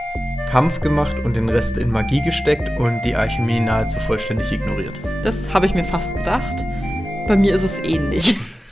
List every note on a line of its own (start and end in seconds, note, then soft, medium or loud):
0.00 0.34 F5 medium
0.15 0.58 F1 loud
0.37 0.55 D5 loud
0.59 0.77 C5 medium
0.82 1.46 C2 loud
0.82 0.99 D5 medium
1.04 1.22 C5 medium
1.48 2.55 C2 loud
1.48 1.66 D5 medium
1.93 2.10 G5 medium
2.15 2.57 F5 medium
2.59 2.81 G#1 loud
2.59 2.77 D#5 loud
2.82 3.23 F5 medium
3.04 3.39 G#1 loud
3.26 3.44 G5 medium
3.37 3.69 G#2 loud
3.48 3.90 F5 medium
3.71 4.13 G#1 loud
3.93 4.10 D#5 loud
4.15 4.33 C5 medium
4.37 4.80 G1 loud
4.37 6.13 D3 medium
4.37 6.13 G3 medium
4.37 6.13 A#3 medium
4.37 7.89 F4 medium
4.37 4.55 D5 loud
4.60 4.77 C5 medium
5.04 6.11 G1 loud
5.04 5.21 D5 loud
5.49 5.66 G5 medium
5.70 6.12 F5 medium
6.15 6.50 F1 loud
6.15 7.91 D#3 medium
6.15 7.91 G#3 medium
6.15 8.21 C4 medium
6.15 6.33 D#5 medium
6.37 6.79 F5 medium
6.48 6.59 F2 loud
6.59 6.94 F1 loud
6.82 6.99 G5 medium
6.93 7.03 F2 loud
7.04 7.46 F5 medium
7.26 7.69 F1 loud
7.48 7.66 D5 loud
7.70 7.88 C5 medium
7.93 8.21 C2 loud
7.93 8.21 D3 medium
7.93 8.21 G3 medium
7.93 8.21 G4 medium
7.93 8.10 D5 loud
8.15 8.21 C5 medium